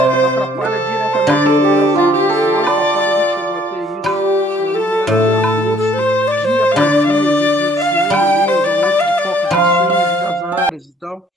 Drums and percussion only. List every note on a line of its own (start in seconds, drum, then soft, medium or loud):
0.61 low woodblock soft
1.29 high woodblock medium
1.99 low woodblock soft
2.67 high woodblock medium
4.06 high woodblock medium
5.44 high woodblock medium
6.78 high woodblock medium
8.14 high woodblock medium
8.83 high woodblock soft
8.83 low woodblock soft
9.53 high woodblock medium